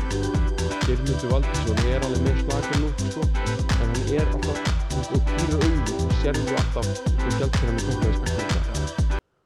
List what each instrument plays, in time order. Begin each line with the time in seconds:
Already playing: clean electric guitar C4 G4 A4 B4, violin section C4 B4 G6
0.10 fingered electric bass G1, analog polysynth D4 F#4 G4 B4, cross-stick, open hi-hat, cabasa
0.23 closed hi-hat, cabasa
0.34 fingered electric bass E2, clean electric guitar D4 E4 G4 B4, violin section E4 D5, kick, closed hi-hat, cabasa
0.47 cabasa
0.58 fingered electric bass E2, analog polysynth D4 F#4 G4 B4, muted clean electric guitar stroke, cross-stick, open hi-hat, cabasa
0.70 clean electric guitar D4 E4 G4 B4, closed hi-hat, cabasa
0.82 fingered electric bass E2, kick, clap, closed hi-hat, cabasa
0.94 muted clean electric guitar stroke, cabasa
1.06 fingered electric bass D2, analog polysynth D4 F#4 G4 B4, muted clean electric guitar stroke, open hi-hat, cabasa
1.19 closed hi-hat, cabasa
1.30 muted clean electric guitar stroke, kick, closed hi-hat, cabasa
1.42 clean electric guitar D4 E4 G4 B4, analog polysynth D4 F#4 G4 B4, closed hi-hat, cabasa
1.54 fingered electric bass D2, cross-stick, open hi-hat, cabasa
1.67 fingered electric bass E2, closed hi-hat, cabasa
1.78 clean electric guitar D4 E4 G4 B4, kick, clap, closed hi-hat, cabasa
1.91 cabasa
2.02 analog polysynth C4 E4 G4 B4, muted fingered electric bass stroke, cross-stick, open hi-hat, cabasa
2.15 fingered electric bass E2, closed hi-hat, cabasa
2.26 fingered electric bass A1, clean electric guitar C4 G4 A4 B4, violin section C4 B4, kick, closed hi-hat, cabasa
2.39 closed hi-hat, cabasa
2.50 fingered electric bass A1, analog polysynth C4 E4 G4 B4, muted clean electric guitar stroke, cross-stick, open hi-hat, cabasa
2.62 clean electric guitar C4 G4 A4 B4, closed hi-hat, cabasa
2.74 fingered electric bass A1, kick, clap, closed hi-hat, cabasa
2.87 muted clean electric guitar stroke, cabasa
2.98 fingered electric bass G2, analog polysynth C4 E4 G4 B4, muted clean electric guitar stroke, open hi-hat, cabasa
3.11 closed hi-hat, cabasa
3.22 muted clean electric guitar stroke, kick, closed hi-hat, cabasa
3.34 clean electric guitar C4 G4 A4 B4, analog polysynth C4 E4 G4 B4, closed hi-hat, cabasa
3.46 fingered electric bass A2, analog polysynth C4 E4 G4 B4, open hi-hat, cabasa
3.59 kick, closed hi-hat, cabasa
3.70 fingered electric bass G2, clean electric guitar C4 G4 A4 B4, analog polysynth C4 E4 G4 D5, kick, clap, closed hi-hat, cabasa
3.83 cabasa
3.94 fingered electric bass G1, cross-stick, open hi-hat, cabasa
4.07 analog polysynth D4 F#4 G4 B4, closed hi-hat, cabasa
4.18 fingered electric bass E2, clean electric guitar D4 E4 G4 B4, violin section E4 D5 G5, kick, closed hi-hat, cabasa
4.32 cabasa
4.42 fingered electric bass E2, analog polysynth D4 F#4 G4 B4, muted clean electric guitar stroke, cross-stick, open hi-hat, cabasa
4.55 clean electric guitar D4 E4 G4 B4, muted fingered electric bass stroke, closed hi-hat, cabasa
4.66 fingered electric bass E2, kick, clap, closed hi-hat, cabasa
4.78 muted clean electric guitar stroke, cabasa
4.90 fingered electric bass D2, analog polysynth D4 F#4 G4 B4, muted clean electric guitar stroke, open hi-hat, cabasa
5.03 closed hi-hat, cabasa
5.14 muted clean electric guitar stroke, kick, closed hi-hat, cabasa
5.27 clean electric guitar D4 E4 G4 B4, analog polysynth D4 F#4 G4 B4, closed hi-hat, cabasa
5.38 fingered electric bass D2, cross-stick, open hi-hat, cabasa
5.51 fingered electric bass E2, closed hi-hat, cabasa
5.62 fingered electric bass E2, clean electric guitar D4 E4 G4 B4, kick, clap, closed hi-hat, cabasa
5.75 cabasa
5.86 analog polysynth C4 E4 G4 B4, cross-stick, open hi-hat, cabasa
5.99 fingered electric bass E2, closed hi-hat, cabasa
6.10 fingered electric bass A1, clean electric guitar C4 G4 A4 B4, violin section C4 B4 G6, kick, closed hi-hat, cabasa
6.23 cabasa
6.34 fingered electric bass A1, analog polysynth C4 E4 G4 B4, muted clean electric guitar stroke, cross-stick, open hi-hat, cabasa
6.47 clean electric guitar C4 G4 A4 B4, closed hi-hat, cabasa
6.58 fingered electric bass A1, kick, clap, closed hi-hat, cabasa
6.71 muted clean electric guitar stroke, cabasa
6.82 fingered electric bass G2, analog polysynth C4 E4 G4 B4, muted clean electric guitar stroke, open hi-hat, cabasa
6.95 closed hi-hat, cabasa
7.06 muted clean electric guitar stroke, kick, closed hi-hat, cabasa
7.18 clean electric guitar C4 G4 A4 B4, analog polysynth C4 E4 G4 B4, closed hi-hat, cabasa
7.30 fingered electric bass A2, open hi-hat, cabasa
7.43 muted fingered electric bass stroke, kick, closed hi-hat, cabasa
7.53 fingered electric bass G2, clean electric guitar C4 G4 A4 B4, kick, clap, closed hi-hat, cabasa
7.67 cabasa
7.78 fingered electric bass G1, analog polysynth D4 F#4 G4 B4, cross-stick, open hi-hat, cabasa
7.91 closed hi-hat, cabasa
8.01 fingered electric bass E2, clean electric guitar D4 E4 G4 B4, violin section E4 D5, kick, closed hi-hat, cabasa
8.15 cabasa
8.26 fingered electric bass E2, analog polysynth D4 F#4 G4 B4, muted clean electric guitar stroke, cross-stick, open hi-hat, cabasa
8.38 clean electric guitar D4 E4 G4 B4, muted fingered electric bass stroke, closed hi-hat, cabasa
8.50 fingered electric bass E2, kick, clap, closed hi-hat, cabasa
8.62 muted clean electric guitar stroke, cabasa
8.74 fingered electric bass D2, analog polysynth D4 F#4 G4 B4, muted clean electric guitar stroke, open hi-hat, cabasa
8.87 closed hi-hat, cabasa
8.97 muted clean electric guitar stroke, kick, closed hi-hat, cabasa
9.10 clean electric guitar D4 E4 G4 B4, analog polysynth D4 F#4 G4 B4, closed hi-hat, cabasa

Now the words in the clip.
uh, Geirmundur Valdísson er alveg með slagerlúk sko, Mhm. en hann er alltaf þú veist, og pýrir augun, þá sérðu alltaf sko gjaldkerran í kvöfélagi skakfyrringa já, já,